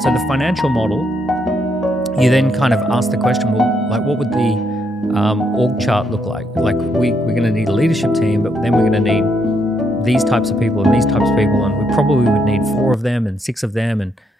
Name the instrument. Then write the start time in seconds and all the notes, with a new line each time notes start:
felt piano
0.04 D#2 F#5 A#5
0.59 A#5
0.76 F#3 A#3 D#4
1.29 F#5
1.46 F#3 A#3 D#4 D#5
1.83 C#5
2.17 G#2 B4 D#5
2.71 E5
2.88 G#3 B3
3.24 F#5
3.59 G#3 A#3 B3 F#5
4.30 G#2 B4 G#5
5.03 G#3 B3 D#4
5.40 F#5
5.54 E5
5.78 B2 D#5
6.17 B4
6.55 E1 E2 E4 G4 B4 E5
6.92 B2 D4 G4 D5
7.29 E3
7.67 G3 E4 E5
8.02 B3 E4 G4 E5
8.38 E3
8.55 G4 G5
8.73 A1 A2 F#4 A4 B4 F#5
9.09 E3 E4 B4 E5
9.44 A3
9.79 B3 D4 D5
10.15 A3 E4 B4 E5
10.50 B3
10.85 C#2 C#3 G#4 B4 E5 G#5
11.19 G#3 A#4 E5 A#5
11.54 C#3
11.89 G#3 G#4 G#5
12.25 C#3 G#4 E5 G#5
12.60 G#3
12.78 D#4 D#5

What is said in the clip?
So the financial model, you then kind of ask the question, well, like what would the um, org chart look like? Like we, we're going to need a leadership team, but then we're going to need these types of people and these types of people, and we probably would need four of them and six of them, and